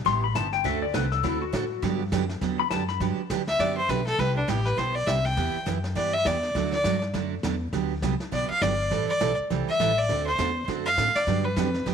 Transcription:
0.05 upright bass A1, steel-string acoustic guitar C3 G3 B3 E4 G4, electric slide guitar C6, brush sweep, kick, snare
0.24 electric slide guitar B5
0.35 upright bass G1, steel-string acoustic guitar C3 G3 B3 E4 G4, electric slide guitar A5, kick, snare, hi-hat pedal
0.53 electric slide guitar G5, snare
0.64 upright bass D2, steel-string acoustic guitar D3 A3 C4 F#4 A4, electric slide guitar E5, brush sweep, kick, snare
0.82 electric slide guitar D5
0.94 upright bass C2, steel-string acoustic guitar D3 A3 C4 F#4 A4, electric slide guitar B4, kick, snare, hi-hat pedal
1.12 electric slide guitar A4, snare
1.23 upright bass D2, steel-string acoustic guitar D3 A3 C4 F#4 A4, electric slide guitar E4, brush sweep, kick, snare
1.42 electric slide guitar F#4
1.52 upright bass A2, steel-string acoustic guitar D3 A3 C4 F#4 A4, kick, snare, hi-hat pedal
1.82 upright bass G2, steel-string acoustic guitar D3 F#3 B3 D4 G4, brush sweep, kick, snare
2.12 upright bass F#2, steel-string acoustic guitar D3 F#3 B3 D4 G4, kick, snare, hi-hat pedal
2.29 snare
2.41 upright bass E2, steel-string acoustic guitar D3 F#3 B3 D4 G4, brush sweep, kick, snare
2.60 electric slide guitar B5
2.70 upright bass F#2, steel-string acoustic guitar D3 F#3 B3 D4 G4, electric slide guitar A5, kick, snare, hi-hat pedal
2.88 electric slide guitar B5, snare
3.00 upright bass G2, steel-string acoustic guitar D3 F#3 B3 D4 G4, brush sweep, kick, snare
3.30 upright bass D2, steel-string acoustic guitar D3 F#3 B3 D4 G4, kick, snare, hi-hat pedal
3.48 fiddle E5, snare
3.59 upright bass F#2, steel-string acoustic guitar D3 F#3 B3 D4 G4, fiddle D5, brush sweep, kick, snare
3.77 fiddle C5
3.89 upright bass B1, steel-string acoustic guitar D3 F#3 B3 D4 G4, fiddle B4, kick, snare, hi-hat pedal
4.07 fiddle A4, snare
4.18 upright bass C2, steel-string acoustic guitar C3 G3 B3 E4 G4, fiddle B4, brush sweep, kick, snare
4.37 fiddle D4
4.48 upright bass A1, steel-string acoustic guitar C3 G3 B3 E4 G4, fiddle G4, kick, snare, hi-hat pedal
4.66 fiddle B4, snare
4.77 upright bass B1, steel-string acoustic guitar C3 G3 B3 E4 G4, fiddle C5, brush sweep, kick, snare
4.95 fiddle D5
5.07 upright bass C2, steel-string acoustic guitar C3 G3 B3 E4 G4, fiddle E5, kick, snare, hi-hat pedal
5.25 fiddle G5, snare
5.37 upright bass E2, steel-string acoustic guitar E3 B3 E4 G4, brush sweep, kick, snare
5.54 muted upright bass stroke
5.66 upright bass F#2, steel-string acoustic guitar E3 B3 E4 G4, kick, snare, hi-hat pedal
5.84 snare
5.95 upright bass G2, steel-string acoustic guitar E3 B3 E4 G4, fiddle D5, brush sweep, kick, snare
6.14 fiddle E5
6.25 upright bass E2, steel-string acoustic guitar E3 B3 E4 G4, fiddle D5, kick, snare, hi-hat pedal
6.43 snare
6.55 upright bass D2, steel-string acoustic guitar D3 F#3 A3 D4 F#4, brush sweep, kick, snare
6.72 fiddle D5, snare
6.84 upright bass G2, steel-string acoustic guitar D3 F#3 A3 D4 F#4, kick, snare, hi-hat pedal
7.02 snare
7.13 upright bass F#2, steel-string acoustic guitar D3 F#3 A3 D4 F#4, brush sweep, kick, snare
7.43 upright bass E2, steel-string acoustic guitar D3 F#3 A3 D4 F#4, kick, snare, hi-hat pedal
7.73 upright bass D2, steel-string acoustic guitar D3 F#3 B3 D4 G4, brush sweep, kick, snare
8.02 upright bass C2, steel-string acoustic guitar D3 F#3 B3 D4 G4, kick, snare, hi-hat pedal
8.20 muted upright bass stroke, snare
8.31 upright bass B1, steel-string acoustic guitar D3 F#3 B3 D4 G4, fiddle D5, brush sweep, kick, snare
8.50 fiddle F5, muted upright bass stroke
8.62 upright bass G1, steel-string acoustic guitar D3 F#3 B3 D4 G4, fiddle D5, kick, snare, hi-hat pedal
8.91 upright bass A1, steel-string acoustic guitar E3 G3 C4 E4 A4, brush sweep, kick, snare
9.09 fiddle D5, muted upright bass stroke
9.20 upright bass B1, steel-string acoustic guitar E3 G3 C4 E4 A4, kick, snare, hi-hat pedal
9.39 muted upright bass stroke
9.50 upright bass C2, steel-string acoustic guitar E3 G3 C4 E4 A4, brush sweep, kick, snare
9.69 fiddle E5
9.80 upright bass A1, steel-string acoustic guitar E3 G3 C4 E4 A4, kick, snare, hi-hat pedal
9.98 fiddle D5
10.09 upright bass D2, steel-string acoustic guitar D3 A3 C4 F#4 A4, brush sweep, kick, snare
10.27 fiddle C5
10.38 upright bass E2, steel-string acoustic guitar D3 A3 C4 F#4 A4, kick, snare, hi-hat pedal
10.68 upright bass F#2, steel-string acoustic guitar D3 A3 C4 F#4 A4, brush sweep, kick, snare
10.86 fiddle F5
10.97 upright bass A2, steel-string acoustic guitar D3 A3 C4 F#4 A4, kick, snare, hi-hat pedal
11.15 fiddle D5, muted upright bass stroke, snare
11.27 upright bass G2, steel-string acoustic guitar D3 F#3 B3 D4 G4, brush sweep, kick, snare
11.45 fiddle B4
11.56 upright bass F2, steel-string acoustic guitar D3 F#3 B3 D4 G4, kick, snare, hi-hat pedal
11.74 snare
11.86 upright bass F#2, steel-string acoustic guitar D3 F#3 B3 D4 G4, brush sweep, kick, snare

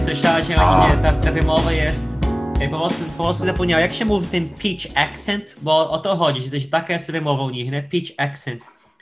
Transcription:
Already playing: grand piano C#3 B3 D#4 E4 F#4
0.22 snare, closed hi-hat
0.42 muted upright bass stroke
0.56 upright bass G#1, kick, closed hi-hat
0.75 grand piano C#3 B3 D#4 E4 F#4
0.89 upright bass G#1, kick, closed hi-hat
1.07 kick
1.21 grand piano C#3 B3 D#4 E4 F#4, kick, closed hi-hat
1.42 kick
1.56 upright bass B1, snare, closed hi-hat
1.90 upright bass A#1, closed hi-hat
2.21 upright bass D#2, grand piano D#3 C#4 F4 F#4 G#4, kick, closed hi-hat
2.55 kick, closed hi-hat
2.89 snare, closed hi-hat
3.08 muted upright bass stroke
3.23 upright bass G#1, closed hi-hat
3.39 grand piano D#3 C#4 F4 F#4 G#4
3.56 upright bass A#1, kick, closed hi-hat
3.89 grand piano D#3 C#4 F4 F#4 G#4, closed hi-hat
4.08 kick
4.23 upright bass D#2, snare, closed hi-hat
4.56 upright bass G#1, closed hi-hat
4.89 upright bass C#2, grand piano C#3 B3 D#4 E4 F#4, closed hi-hat
5.22 closed hi-hat
5.56 snare, closed hi-hat
5.75 muted upright bass stroke
5.90 upright bass G#1, kick, closed hi-hat
6.08 grand piano C#3 B3 D#4 E4 F#4

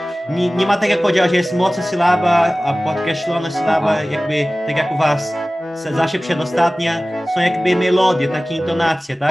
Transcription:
Already playing: accordion E3 B3 E4 G4, soft synth lead E5
0.24 accordion B2
0.56 accordion B3 E4 G4
0.85 accordion E3, soft synth lead B4
1.18 accordion B3 E4 G#4
1.45 accordion B2, soft synth lead D#5
1.76 accordion B3 E4 G#4
2.04 accordion G#2, soft synth lead F#5
2.36 accordion C4 D#4 G#4
2.66 accordion G#2
2.95 accordion C4 D#4 G#4, soft synth lead D#5
3.23 accordion C#3, soft synth lead E5
3.54 accordion C#4 E4 G#4, soft synth lead F#5
3.82 accordion G#2, soft synth lead G#5
4.13 accordion C#4 E4 G#4, soft synth lead D#5
4.41 accordion A2, soft synth lead E5
4.73 accordion C#4 E4 A4
4.86 soft synth lead F#5
5.01 accordion A2, soft synth lead E5
5.32 accordion C#4 E4 A4
5.60 accordion E3
5.92 accordion B3 E4 G#4
6.18 accordion B2
6.51 accordion B3 E4 G#4, soft synth lead B4
6.68 soft synth lead D#5
6.79 accordion A2, soft synth lead E5
7.11 accordion C#4 E4 A4, soft synth lead E5
7.26 soft synth lead F#5
7.39 accordion A2
7.70 accordion C#4 E4 A4, soft synth lead A4
7.96 accordion B2, soft synth lead B4
8.28 accordion B3 D#4 F#4, soft synth lead D#5
8.56 accordion F#2, soft synth lead B4
8.85 accordion B3 D#4 F#4

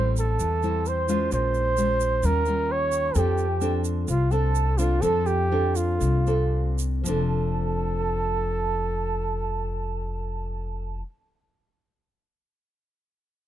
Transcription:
Already playing: upright bass A1, nylon-string guitar A2 G3 C4 E4, flugelhorn C5, flute section C6
0.17 flugelhorn A4, flute section A5, shaker
0.40 upright bass E2, nylon-string guitar E3, shaker
0.63 nylon-string guitar G3 C4 E4, shaker
0.86 flugelhorn C5, flute section C6, shaker
1.09 nylon-string guitar G#3 C#4 F4, shaker
1.31 upright bass A#1, nylon-string guitar A#2, flugelhorn C5, flute section C6, shaker
1.54 shaker
1.77 nylon-string guitar G#3 C#4 F4, shaker
2.00 shaker
2.23 upright bass D#2, nylon-string guitar D#3 G3 C#4 F4, flugelhorn A#4, flute section A#5, shaker
2.46 nylon-string guitar G3 C#4 F4, shaker
2.70 flugelhorn C#5, flute section C#6
2.92 shaker
3.15 upright bass F2, nylon-string guitar F3 C4 D4 A4, flugelhorn G4, flute section G5, shaker
3.38 shaker
3.61 nylon-string guitar C4 D4 A4, shaker
3.84 shaker
4.07 upright bass C2, nylon-string guitar C3, flugelhorn F4, flute section F5, shaker
4.30 nylon-string guitar C4 D4 A4, flugelhorn A4, flute section A5, shaker
4.55 shaker
4.77 nylon-string guitar C4 D4 A4, flugelhorn F4, flute section F5, shaker
4.99 upright bass F2, nylon-string guitar F3 C4 D4, flugelhorn A4, flute section A5, shaker
5.03 nylon-string guitar A4
5.25 flugelhorn G4, flute section G5, shaker
5.52 nylon-string guitar C4 D4 A4
5.74 flugelhorn F4, flute section F5, shaker
6.01 upright bass C2, nylon-string guitar C3, shaker
6.27 nylon-string guitar C4 D4 A4, shaker
6.79 shaker
7.04 upright bass F1, nylon-string guitar F3 C4, flugelhorn A4, flute section A5, shaker
7.08 nylon-string guitar D4 A4

